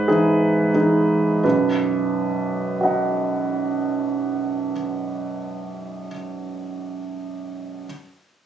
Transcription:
0.00 1.47 G#2 soft
0.00 1.44 B4 medium
0.08 0.70 E3 soft
0.08 0.70 D#4 soft
0.08 0.74 G#4 medium
0.74 1.40 E3 soft
0.74 1.40 D#4 soft
0.74 1.41 G#4 soft
1.44 4.71 B1 soft
1.44 4.71 F#2 soft
1.44 4.70 B4 soft
2.81 6.07 F#4 soft
2.81 6.10 D#5 soft
2.85 6.12 F#5 soft

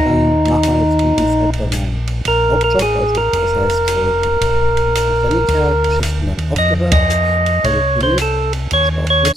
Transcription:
0.00 1.50 D#4 medium
0.09 1.13 D#2 medium
0.45 ride soft
0.63 hi-hat pedal medium
0.63 ride medium
0.99 ride soft
1.17 2.21 A#1 medium
1.17 kick soft
1.17 ride medium
1.53 ride soft
1.72 hi-hat pedal medium
1.72 ride medium
2.07 ride soft
2.25 2.75 A#1 medium
2.25 2.63 A#4 loud
2.25 kick soft
2.25 ride medium
2.61 2.79 A#4 loud
2.61 ride soft
2.79 3.29 A1 medium
2.79 3.17 G#4 medium
2.79 hi-hat pedal medium
2.79 ride medium
3.15 6.00 A#4 medium
3.15 ride soft
3.33 4.37 F1 medium
3.33 kick soft
3.33 ride medium
3.69 ride soft
3.88 hi-hat pedal medium
3.88 ride medium
4.23 ride soft
4.41 5.45 A#1 medium
4.41 kick soft
4.41 ride medium
4.77 ride soft
4.95 hi-hat pedal soft
4.95 ride medium
5.31 ride soft
5.48 6.34 D2 medium
5.48 kick soft
5.48 ride medium
5.84 ride soft
6.03 hi-hat pedal soft
6.03 ride medium
6.38 6.55 D#2 medium
6.38 ride soft
6.56 7.60 F2 medium
6.56 6.74 D#5 loud
6.56 kick soft
6.56 ride medium
6.91 7.66 D#5 medium
6.91 kick medium
6.91 ride medium
7.10 hi-hat pedal medium
7.46 ride soft
7.64 8.67 C2 medium
7.64 8.01 C#5 medium
7.64 kick soft
7.64 ride medium
8.00 8.18 C5 medium
8.00 ride soft
8.18 8.53 A4 medium
8.18 hi-hat pedal medium
8.18 ride medium
8.53 ride soft
8.71 9.33 D#2 medium
8.71 8.89 C#5 loud
8.71 kick soft
8.71 ride medium
9.07 9.33 C#5 loud
9.07 ride soft
9.25 hi-hat pedal medium
9.25 ride medium

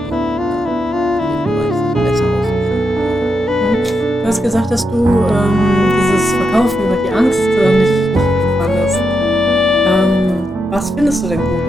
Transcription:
0.00 1.90 D2 medium
0.00 1.46 A2 soft
0.00 1.20 D3 medium
0.00 0.12 B3 soft
0.00 0.28 D4 medium
0.12 0.55 B3 soft
0.12 0.40 E4 medium
0.39 0.82 D4 medium
0.39 0.67 F4 medium
0.66 1.09 B3 soft
0.66 0.95 E4 medium
0.93 1.34 D4 medium
0.93 1.21 F4 loud
1.20 1.60 D3 soft
1.20 1.48 E4 medium
1.46 1.85 A2 medium
1.46 1.73 G#4 medium
1.70 1.95 D3 medium
1.70 1.95 F4 medium
1.95 5.01 B1 medium
1.95 2.46 G#4 loud
2.20 2.59 F#2 medium
2.45 2.85 F#3 medium
2.45 3.49 A4 medium
2.71 3.11 B3 soft
2.97 3.37 D4 medium
3.22 3.63 B3 medium
3.47 3.89 D4 medium
3.47 3.76 B4 loud
3.74 4.16 B3 medium
3.74 4.53 A4 medium
4.00 4.42 D4 medium
4.26 4.68 F#3 medium
4.53 4.95 F#2 medium
4.79 5.05 F#3 medium
5.05 8.11 F#1 medium
5.05 8.12 F#2 medium
5.05 6.61 F#4 loud
5.32 5.72 C#3 soft
5.57 5.97 A3 medium
5.82 6.22 B3 medium
6.08 6.48 E4 medium
6.33 6.74 B3 medium
6.59 7.00 E4 soft
6.59 7.12 B4 medium
6.85 7.26 B3 medium
7.11 7.53 E4 medium
7.11 8.16 A4 loud
7.38 7.79 A3 medium
7.64 8.05 C#3 medium
7.90 8.16 A3 medium
8.15 11.34 F#1 medium
8.15 11.34 F#2 medium
8.15 8.70 B4 medium
8.43 8.84 F#3 soft
8.68 9.10 A3 soft
8.68 8.95 C#5 medium
8.93 9.36 B3 soft
8.93 10.82 D5 loud
9.21 9.62 E4 medium
9.47 9.89 B3 medium
9.74 10.16 E4 soft
10.00 10.44 B3 soft
10.27 10.71 E4 medium
10.55 10.99 A3 soft
10.82 11.27 F#3 soft
11.09 11.37 A3 medium
11.36 11.68 E1 medium
11.36 11.68 E2 medium
11.36 11.68 B4 medium
11.64 11.68 B2 soft

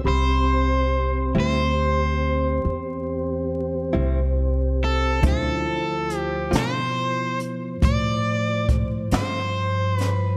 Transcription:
0.04 1.31 C2 medium
0.04 5.19 C4 soft
0.04 5.20 C4 medium
0.04 5.19 G4 soft
0.04 5.20 G4 medium
0.04 5.20 C5 medium
0.04 5.20 B5 medium
0.08 1.32 C5 medium
1.35 2.61 D2 medium
1.35 1.62 A2 soft
1.35 1.61 G3 medium
1.35 1.61 C4 medium
1.35 1.61 E4 medium
1.40 3.92 C5 medium
2.65 3.90 E2 medium
3.93 5.20 C2 medium
3.93 4.21 A2 medium
3.93 4.20 G3 medium
3.93 4.20 C4 medium
3.93 4.19 E4 medium
4.84 5.23 A4 medium
5.22 6.49 D2 medium
5.22 5.49 D3 medium
5.22 5.66 F#3 medium
5.22 5.49 A3 medium
5.22 5.49 C4 medium
5.22 5.66 C#4 medium
5.22 5.66 D4 medium
5.22 10.36 E4 soft
5.22 10.36 F4 soft
5.22 5.50 F4 medium
5.22 10.36 C5 soft
5.22 kick medium
5.22 closed hi-hat medium
5.28 6.17 A4 medium
5.65 10.36 F3 medium
5.65 10.36 C5 soft
6.10 closed hi-hat medium
6.17 6.59 G4 medium
6.51 7.79 B2 medium
6.51 6.79 D3 soft
6.51 6.79 A3 medium
6.51 6.78 C4 medium
6.51 6.78 F4 medium
6.51 closed hi-hat medium
6.55 7.38 C5 medium
6.55 snare medium
7.40 closed hi-hat medium
7.82 9.08 A2 medium
7.82 8.66 D5 medium
7.82 kick medium
7.82 closed hi-hat medium
8.69 kick medium
8.69 closed hi-hat medium
9.11 10.36 G2 medium
9.11 9.39 D3 soft
9.11 9.39 A3 medium
9.11 9.38 C4 medium
9.11 9.39 F4 medium
9.11 snare loud
9.11 closed hi-hat medium
9.16 9.97 C5 medium
9.97 10.36 B4 medium
9.97 snare soft
9.97 closed hi-hat soft

